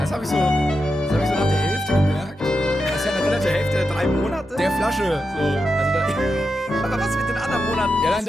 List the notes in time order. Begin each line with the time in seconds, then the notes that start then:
0.04 C2
0.09 B1
0.17 C2
0.23 C#2
0.28 D2 D3 F#3 A3 F#5
0.33 F#4
0.69 E5
0.82 D5
1.10 A1 A2 D3 F#3 A3 F#4
1.21 F#5
1.34 G1 G2 D#3 G3 C4 G4 G5
1.88 G1 G2 D3 G3 B3 G4
2.40 C2 C3 D#3 C4 D4 G4 C5
2.80 D#5
2.92 D5
3.18 G1 G2 D#3 C4 D4
3.22 G4
3.44 C5
4.02 C2 C3 D#3 C4 D4 G4
4.54 C2 C3 D3 G3 C4 A5
4.59 G4
5.11 G5
5.35 G1 G2 D3 G3 C4
5.39 G4
5.56 F5
5.65 E5
6.03 D5
6.16 C2 C3 D3 G3 C4 G4 C5
6.67 A1 A2 C#3 G3 A3 E4 C#5
6.83 B4
6.97 C#5
7.47 E1 E2 C#3 G3 A3 E4 A5
7.73 B5